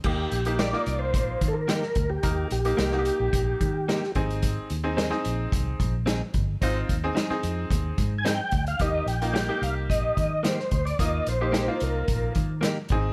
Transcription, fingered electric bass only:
X:1
M:4/4
L:1/16
Q:1/4=110
K:Eb
V:1 name="Fingered electric bass" clef=bass
E,,2 B,,,4 C,,2 B,,,2 E,4 D,,2 | E,,2 B,,,2 C,,3 B,,, B,,,2 E,4 A,,,2- | A,,,2 E,,4 B,,,2 C,,2 B,,,4 G,,,2 | A,,,2 E,,2 z2 F,,2 E,,2 A,,4 D,,2 |
E,,2 B,,,4 C,,2 B,,,2 E,4 D,,2 | E,,2 B,,,4 C,,2 B,,,2 E,4 A,,,2 |]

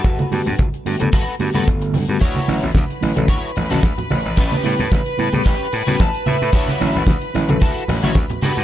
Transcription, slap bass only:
X:1
M:4/4
L:1/16
Q:"Swing 16ths" 1/4=111
K:D
V:1 name="Slap bass" clef=bass
G,,, z G,, G,, G,,, z G,, G,, G,,, z G,, G,, G,,,2 G,, G,, | D,, z A,,, A,,, D,, z A,,, A,,, D,, z A,,, A,,, z2 A,,, A,,, | A,,, z A,, A,, A,,, z A,, A,, A,,, z A,, A,, A,,, z A,, A,, | D,, z A,,, A,,, D,, z A,,, A,,, D,, z A,,, A,,, D,, z G,, G,, |]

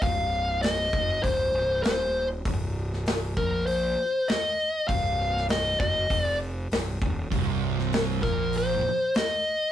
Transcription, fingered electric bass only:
X:1
M:4/4
L:1/8
Q:1/4=99
K:Cm
V:1 name="Fingered electric bass" clef=bass
C,,,3 ^F,,, C,,, C,,, E,,,2 | C,,,3 B,,,2 z3 | C,,,3 ^F,,, =F,,,2 C,,, E,,, | C,,,3 B,,,2 z3 |]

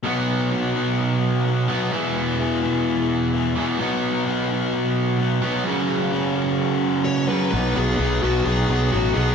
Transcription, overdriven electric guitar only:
X:1
M:4/4
L:1/8
Q:1/4=128
K:B
V:1 name="Overdriven electric guitar" clef=bass
[B,,F,B,]6- [B,,F,B,] [B,,F,B,] | [E,,B,,E,]6- [E,,B,,E,] [E,,B,,E,] | [B,,F,B,]6- [B,,F,B,] [B,,F,B,] | [F,,C,F,]6- [F,,C,F,] [F,,C,F,] |
[B,,F,B,] [B,,F,B,] [B,,F,B,] [B,,F,B,] [B,,F,B,] [B,,F,B,] [B,,F,B,] [B,,F,B,] |]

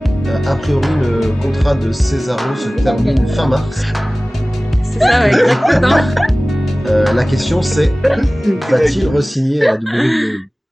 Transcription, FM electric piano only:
X:1
M:4/4
L:1/16
Q:1/4=77
K:F#
V:1 name="FM electric piano"
[G,A,CDF]12- [G,A,CDF]2 [G,A,CDF] z | [G,B,DFA] z12 z [G,A,CDF] z | [G,A,CDF]12- [G,A,CDF]2 [G,A,CDF] z |]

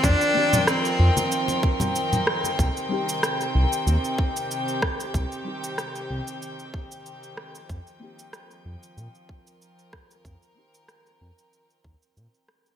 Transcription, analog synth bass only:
X:1
M:4/4
L:1/8
Q:"Swing 16ths" 1/4=94
K:Fdor
V:1 name="Analog synth bass" clef=bass
F,, z2 F,, z4 | C,, z2 C,, E,, z3 | C,, z2 C,, z4 | F,, z2 F,, B,, z3 |
F,, z2 F,, z E,, B,, z |]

